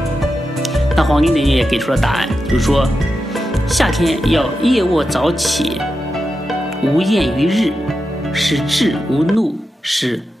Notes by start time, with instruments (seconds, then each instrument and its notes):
Already playing: upright bass G1, hollow-body jazz guitar C3 C4 E4 B4 D5, string machine E3 D4 B4, grand piano E5
0.05 cabasa
0.21 upright bass C2, hollow-body jazz guitar C3 C4 E4 B4 D5, grand piano D5, kick, high conga, cabasa
0.56 hollow-body jazz guitar C3 C4 E4 B4 E5, cabasa
0.74 upright bass C2, grand piano D5, high conga, cabasa
0.91 kick, cross-stick, cabasa
1.27 grand piano D5, high conga, low conga, cabasa
1.44 upright bass C2, cabasa
1.60 string machine G3 C#4 A4, grand piano C#5, kick, cabasa
1.96 upright bass A1, high conga, low conga, cabasa
2.15 cabasa
2.30 hollow-body jazz guitar A3 E4 G4 B4 C#5, kick, cabasa
2.49 upright bass E1, high conga, claves
2.65 hollow-body jazz guitar A3 E4 G4 B4 C#5, cabasa
2.85 cabasa
3.00 upright bass A1, hollow-body jazz guitar A3 E4 G4 B4 C#5, kick, high conga, cabasa, claves
3.35 hollow-body jazz guitar A3 E4 G4 B4 E5, cross-stick, cabasa
3.54 upright bass A1, cross-stick, high conga, cabasa
3.70 kick, cross-stick, cabasa
3.89 cross-stick, claves
4.06 high conga, cabasa
4.23 upright bass A1, cross-stick, cabasa
4.34 grand piano E5
4.40 upright bass D2, string machine F#3 D4 A4, grand piano D5
5.09 hollow-body jazz guitar D3 D4 F#4 D5 E5
5.44 hollow-body jazz guitar D3 D4 F#4 D5 E5, cross-stick
5.79 hollow-body jazz guitar D3 D4 F#4 C#5 E5, grand piano F#5
6.13 hollow-body jazz guitar D3 D4 F#4 C#5 F#5, grand piano E5
6.50 grand piano F#5, cross-stick
6.86 grand piano D5
7.19 upright bass D2, grand piano C#5
7.88 hollow-body jazz guitar D3 D4 F#4 C#5 E5
8.23 hollow-body jazz guitar D3 D4 F#4 C#5 E5
8.58 hollow-body jazz guitar D3 D4 F#4 C#5 E5
8.93 hollow-body jazz guitar D3 D4 F#4 C#5 F#5
9.29 cross-stick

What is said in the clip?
那《黄帝内经》也给出了答案，就是说，夏天要夜卧早起，无厌于日，使志无怒，使。